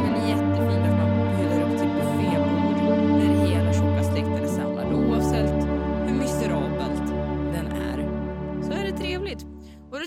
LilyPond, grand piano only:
\new Staff \with { instrumentName = "Grand piano" } { \time 4/4 \key d \major \tempo 4 = 46 g,16 d'16 bes16 d''16 bes16 d'16 bes16 d16 fis,16 d'16 a16 d''16 a16 d'16 a16 fis16 | <d, d a fis' d'' fis''>1 | }